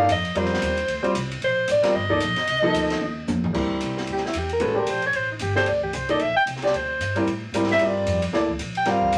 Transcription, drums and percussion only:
0.09 hi-hat pedal, ride
0.25 ride
0.35 ride
0.45 snare
0.53 snare
0.62 hi-hat pedal, ride
0.77 ride
0.88 ride
1.04 ride
1.15 hi-hat pedal, ride
1.31 ride
1.42 ride
1.68 hi-hat pedal, ride
1.83 snare, ride
2.10 kick
2.20 hi-hat pedal, ride
2.36 snare, ride
2.47 ride
2.74 hi-hat pedal, ride
2.90 snare, ride
3.01 high tom
3.28 hi-hat pedal, high tom
3.44 floor tom
3.54 kick, crash
3.80 hi-hat pedal, ride
3.97 snare
4.07 ride
4.17 snare
4.26 snare
4.33 hi-hat pedal, ride
4.49 ride
4.60 ride
4.87 hi-hat pedal, ride
5.02 ride
5.13 ride
5.39 hi-hat pedal, ride
5.56 snare
5.66 ride
5.82 kick
5.93 hi-hat pedal, ride
6.09 ride
6.20 ride
6.47 hi-hat pedal, ride
6.56 snare
6.62 snare, ride
6.74 ride
7.01 hi-hat pedal, ride
7.16 ride
7.27 ride
7.54 hi-hat pedal, ride
7.63 snare
7.69 snare, ride
7.79 ride
8.07 hi-hat pedal, ride
8.22 ride
8.33 snare
8.49 kick
8.59 hi-hat pedal, ride
8.75 ride
8.86 snare, ride
9.02 kick
9.12 hi-hat pedal, ride

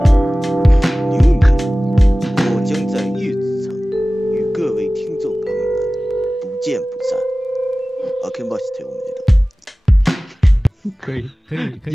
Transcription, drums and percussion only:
0.05 kick, closed hi-hat, shaker
0.42 closed hi-hat, shaker
0.65 kick
0.82 snare, clap, closed hi-hat, shaker
1.20 kick, closed hi-hat, shaker
1.42 kick
1.59 closed hi-hat, shaker
1.98 kick, closed hi-hat, shaker
2.21 snare, shaker
2.37 snare, clap, closed hi-hat, shaker
2.74 closed hi-hat, shaker
2.95 closed hi-hat, shaker
9.28 kick, closed hi-hat
9.67 closed hi-hat
9.88 kick
10.06 snare, clap, closed hi-hat
10.43 kick, closed hi-hat

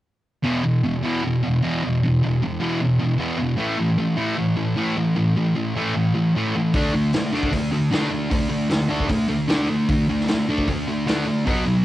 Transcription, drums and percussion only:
6.73 kick, open hi-hat
7.13 snare, open hi-hat
7.34 snare
7.43 kick
7.52 kick, open hi-hat
7.92 snare, open hi-hat
8.31 kick, open hi-hat
8.70 snare, open hi-hat
9.00 kick
9.09 kick, open hi-hat
9.48 snare, open hi-hat
9.89 kick, open hi-hat
10.20 snare
10.28 snare, open hi-hat
10.58 kick
10.67 kick, open hi-hat
11.08 snare, open hi-hat
11.47 kick, open hi-hat

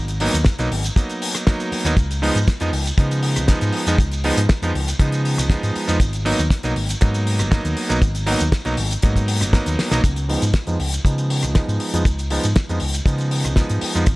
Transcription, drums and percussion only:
0.08 closed hi-hat, shaker
0.20 open hi-hat
0.34 closed hi-hat, shaker
0.45 kick, snare, closed hi-hat, shaker
0.59 closed hi-hat, shaker
0.72 open hi-hat
0.85 closed hi-hat, shaker
0.96 kick, closed hi-hat, shaker
1.09 closed hi-hat, shaker
1.22 open hi-hat
1.35 cross-stick, closed hi-hat, shaker
1.47 kick, snare, closed hi-hat, shaker
1.60 closed hi-hat, shaker
1.72 open hi-hat
1.85 closed hi-hat, shaker
1.97 kick, closed hi-hat, shaker
2.11 closed hi-hat, shaker
2.23 open hi-hat
2.35 closed hi-hat, shaker
2.48 kick, snare, closed hi-hat, shaker
2.60 closed hi-hat, shaker
2.73 open hi-hat
2.86 closed hi-hat, shaker
2.98 kick, closed hi-hat, shaker
3.11 closed hi-hat, shaker
3.23 open hi-hat
3.36 cross-stick, closed hi-hat, shaker
3.48 kick, snare, closed hi-hat, shaker
3.61 closed hi-hat, shaker
3.73 open hi-hat
3.87 closed hi-hat, shaker
3.98 kick, closed hi-hat, shaker
4.12 closed hi-hat, shaker
4.24 open hi-hat
4.37 closed hi-hat, shaker
4.49 kick, snare, closed hi-hat, shaker
4.63 closed hi-hat, shaker
4.75 open hi-hat
4.88 closed hi-hat, shaker
4.99 kick, closed hi-hat, shaker
5.12 closed hi-hat, shaker
5.25 open hi-hat
5.38 cross-stick, closed hi-hat, shaker
5.50 kick, snare, closed hi-hat, shaker
5.63 closed hi-hat, shaker
5.76 open hi-hat
5.89 closed hi-hat, shaker
6.00 kick, closed hi-hat, shaker
6.13 closed hi-hat, shaker
6.26 open hi-hat
6.39 closed hi-hat, shaker
6.50 kick, snare, closed hi-hat, shaker
6.63 closed hi-hat, shaker
6.76 open hi-hat
6.89 closed hi-hat, shaker
7.01 kick, closed hi-hat, shaker
7.14 closed hi-hat, shaker
7.27 open hi-hat
7.39 cross-stick, closed hi-hat, shaker
7.52 kick, snare, closed hi-hat, shaker
7.65 closed hi-hat, shaker
7.77 open hi-hat
7.90 closed hi-hat, shaker
8.02 kick, closed hi-hat, shaker
8.15 closed hi-hat, shaker
8.27 open hi-hat
8.40 closed hi-hat, shaker
8.52 kick, snare, closed hi-hat, shaker
8.65 closed hi-hat, shaker
8.77 open hi-hat
8.91 closed hi-hat, shaker
9.02 kick, closed hi-hat, shaker
9.16 kick, closed hi-hat, shaker
9.28 open hi-hat
9.41 cross-stick, closed hi-hat, shaker
9.53 kick, snare, closed hi-hat, shaker
9.66 closed hi-hat, shaker
9.79 snare, open hi-hat
9.91 snare, closed hi-hat, shaker
10.04 kick, closed hi-hat, shaker
10.16 closed hi-hat, shaker
10.29 open hi-hat
10.42 closed hi-hat, shaker
10.54 kick, snare, closed hi-hat, shaker
10.67 closed hi-hat, shaker
10.80 open hi-hat
10.92 closed hi-hat, shaker
11.05 kick, closed hi-hat, shaker
11.18 closed hi-hat, shaker
11.30 open hi-hat
11.43 cross-stick, closed hi-hat, shaker
11.55 kick, snare, closed hi-hat, shaker
11.69 closed hi-hat, shaker
11.80 open hi-hat
11.94 closed hi-hat, shaker
12.05 kick, closed hi-hat, shaker
12.19 closed hi-hat, shaker
12.30 open hi-hat
12.44 closed hi-hat, shaker
12.56 kick, snare, closed hi-hat, shaker
12.69 closed hi-hat, shaker
12.80 open hi-hat
12.94 closed hi-hat, shaker
13.06 kick, closed hi-hat, shaker
13.18 closed hi-hat, shaker
13.31 open hi-hat
13.44 cross-stick, closed hi-hat, shaker
13.56 kick, snare, closed hi-hat, shaker
13.69 closed hi-hat, shaker
13.81 open hi-hat
13.95 closed hi-hat, shaker
14.06 kick, closed hi-hat, shaker

